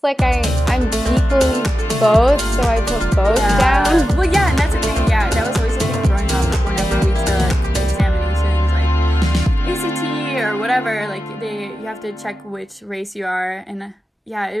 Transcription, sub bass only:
0, 0, Header, 1, 2, 480
1, 0, Start_track
1, 0, Key_signature, -1, "minor"
1, 0, Tempo, 487805
1, 192, Time_signature, 4, 2, 24, 8
1, 12822, End_track
2, 0, Start_track
2, 0, Title_t, "Sub bass"
2, 0, Program_c, 0, 38
2, 188, Note_on_c, 0, 38, 96
2, 842, Note_off_c, 0, 38, 0
2, 908, Note_on_c, 0, 33, 91
2, 989, Note_off_c, 0, 33, 0
2, 1038, Note_on_c, 0, 36, 100
2, 1109, Note_off_c, 0, 36, 0
2, 1389, Note_on_c, 0, 38, 102
2, 1470, Note_off_c, 0, 38, 0
2, 2109, Note_on_c, 0, 31, 97
2, 2763, Note_off_c, 0, 31, 0
2, 2834, Note_on_c, 0, 26, 89
2, 2913, Note_off_c, 0, 26, 0
2, 2961, Note_on_c, 0, 29, 101
2, 3030, Note_off_c, 0, 29, 0
2, 3313, Note_on_c, 0, 31, 95
2, 3965, Note_off_c, 0, 31, 0
2, 4031, Note_on_c, 0, 38, 97
2, 4684, Note_off_c, 0, 38, 0
2, 4752, Note_on_c, 0, 33, 91
2, 4832, Note_off_c, 0, 33, 0
2, 4879, Note_on_c, 0, 36, 103
2, 4949, Note_off_c, 0, 36, 0
2, 5230, Note_on_c, 0, 38, 102
2, 5311, Note_off_c, 0, 38, 0
2, 5950, Note_on_c, 0, 36, 99
2, 6603, Note_off_c, 0, 36, 0
2, 6669, Note_on_c, 0, 31, 91
2, 6750, Note_off_c, 0, 31, 0
2, 6798, Note_on_c, 0, 34, 100
2, 6869, Note_off_c, 0, 34, 0
2, 7149, Note_on_c, 0, 36, 98
2, 7803, Note_off_c, 0, 36, 0
2, 7870, Note_on_c, 0, 38, 96
2, 9271, Note_off_c, 0, 38, 0
2, 12822, End_track
0, 0, End_of_file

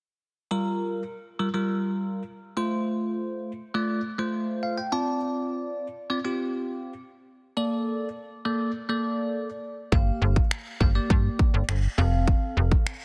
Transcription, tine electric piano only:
0, 0, Header, 1, 2, 480
1, 0, Start_track
1, 0, Key_signature, -2, "minor"
1, 0, Tempo, 588235
1, 417, Time_signature, 4, 2, 24, 8
1, 10647, End_track
2, 0, Start_track
2, 0, Title_t, "Tine electric piano"
2, 0, Program_c, 0, 4
2, 415, Note_on_c, 0, 55, 83
2, 417, Note_on_c, 0, 65, 76
2, 419, Note_on_c, 0, 70, 94
2, 831, Note_off_c, 0, 55, 0
2, 832, Note_off_c, 0, 65, 0
2, 833, Note_off_c, 0, 70, 0
2, 1135, Note_on_c, 0, 55, 80
2, 1137, Note_on_c, 0, 65, 73
2, 1139, Note_on_c, 0, 70, 91
2, 1205, Note_off_c, 0, 55, 0
2, 1206, Note_off_c, 0, 65, 0
2, 1207, Note_off_c, 0, 70, 0
2, 1255, Note_on_c, 0, 55, 81
2, 1257, Note_on_c, 0, 65, 78
2, 1259, Note_on_c, 0, 70, 90
2, 1809, Note_off_c, 0, 55, 0
2, 1810, Note_off_c, 0, 65, 0
2, 1811, Note_off_c, 0, 70, 0
2, 2095, Note_on_c, 0, 57, 82
2, 2097, Note_on_c, 0, 65, 78
2, 2099, Note_on_c, 0, 72, 92
2, 2864, Note_off_c, 0, 57, 0
2, 2865, Note_off_c, 0, 65, 0
2, 2866, Note_off_c, 0, 72, 0
2, 3055, Note_on_c, 0, 57, 86
2, 3057, Note_on_c, 0, 65, 77
2, 3059, Note_on_c, 0, 74, 93
2, 3263, Note_off_c, 0, 57, 0
2, 3264, Note_off_c, 0, 65, 0
2, 3265, Note_off_c, 0, 74, 0
2, 3415, Note_on_c, 0, 57, 80
2, 3417, Note_on_c, 0, 65, 78
2, 3419, Note_on_c, 0, 72, 90
2, 3777, Note_on_c, 0, 77, 71
2, 3889, Note_off_c, 0, 77, 0
2, 3897, Note_on_c, 0, 79, 67
2, 3900, Note_off_c, 0, 57, 0
2, 3901, Note_off_c, 0, 65, 0
2, 3902, Note_off_c, 0, 72, 0
2, 4009, Note_off_c, 0, 79, 0
2, 4015, Note_on_c, 0, 60, 84
2, 4017, Note_on_c, 0, 65, 77
2, 4017, Note_on_c, 0, 81, 69
2, 4019, Note_on_c, 0, 74, 94
2, 4240, Note_off_c, 0, 81, 0
2, 4784, Note_off_c, 0, 60, 0
2, 4785, Note_off_c, 0, 65, 0
2, 4786, Note_off_c, 0, 74, 0
2, 4975, Note_on_c, 0, 60, 83
2, 4977, Note_on_c, 0, 65, 76
2, 4979, Note_on_c, 0, 74, 92
2, 5045, Note_off_c, 0, 60, 0
2, 5046, Note_off_c, 0, 65, 0
2, 5047, Note_off_c, 0, 74, 0
2, 5095, Note_on_c, 0, 60, 82
2, 5097, Note_on_c, 0, 65, 75
2, 5099, Note_on_c, 0, 67, 92
2, 5649, Note_off_c, 0, 60, 0
2, 5650, Note_off_c, 0, 65, 0
2, 5651, Note_off_c, 0, 67, 0
2, 6175, Note_on_c, 0, 58, 80
2, 6177, Note_on_c, 0, 69, 77
2, 6179, Note_on_c, 0, 74, 88
2, 6591, Note_off_c, 0, 58, 0
2, 6592, Note_off_c, 0, 69, 0
2, 6593, Note_off_c, 0, 74, 0
2, 6895, Note_on_c, 0, 58, 86
2, 6897, Note_on_c, 0, 69, 80
2, 6899, Note_on_c, 0, 74, 92
2, 7104, Note_off_c, 0, 58, 0
2, 7105, Note_off_c, 0, 69, 0
2, 7106, Note_off_c, 0, 74, 0
2, 7255, Note_on_c, 0, 58, 83
2, 7257, Note_on_c, 0, 69, 77
2, 7259, Note_on_c, 0, 74, 91
2, 7740, Note_off_c, 0, 58, 0
2, 7741, Note_off_c, 0, 69, 0
2, 7742, Note_off_c, 0, 74, 0
2, 8095, Note_on_c, 0, 58, 81
2, 8097, Note_on_c, 0, 67, 76
2, 8099, Note_on_c, 0, 77, 88
2, 8511, Note_off_c, 0, 58, 0
2, 8512, Note_off_c, 0, 67, 0
2, 8513, Note_off_c, 0, 77, 0
2, 8815, Note_on_c, 0, 58, 80
2, 8817, Note_on_c, 0, 67, 76
2, 8819, Note_on_c, 0, 77, 89
2, 8885, Note_off_c, 0, 58, 0
2, 8886, Note_off_c, 0, 67, 0
2, 8887, Note_off_c, 0, 77, 0
2, 8935, Note_on_c, 0, 58, 82
2, 8937, Note_on_c, 0, 67, 79
2, 8939, Note_on_c, 0, 74, 92
2, 9490, Note_off_c, 0, 58, 0
2, 9491, Note_off_c, 0, 67, 0
2, 9492, Note_off_c, 0, 74, 0
2, 9775, Note_on_c, 0, 60, 88
2, 9777, Note_on_c, 0, 69, 79
2, 9779, Note_on_c, 0, 77, 96
2, 10544, Note_off_c, 0, 60, 0
2, 10545, Note_off_c, 0, 69, 0
2, 10546, Note_off_c, 0, 77, 0
2, 10647, End_track
0, 0, End_of_file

